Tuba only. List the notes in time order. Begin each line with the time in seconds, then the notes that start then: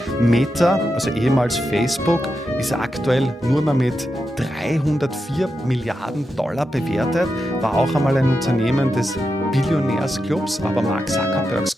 0.07 C#2
0.55 G#1
1.02 D2
1.50 D2
1.98 C#2
2.46 C#2
2.93 B1
3.41 B1
3.89 C#2
4.37 D#2
4.85 G#2
5.33 D#2
5.81 G#2
6.29 D#2
6.76 E2
7.24 B1
7.72 E2
8.20 B1
8.68 G2
9.16 G2
9.63 G2
10.11 G2
10.59 G2
11.07 G2
11.55 G2